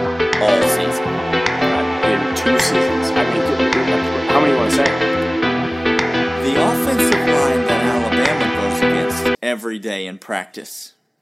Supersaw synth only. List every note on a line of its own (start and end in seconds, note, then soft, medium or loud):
0.00 9.35 E3 medium
0.00 0.57 B3 medium
0.00 0.57 G4 medium
0.62 5.39 C4 medium
0.62 2.86 F#4 medium
0.62 5.39 A4 medium
2.88 5.40 E4 medium
5.42 9.35 B3 medium
5.42 9.35 G4 medium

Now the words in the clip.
all season. In two seasons. I mean, how many you want to say? The offensive line that Alabama goes against every day in practice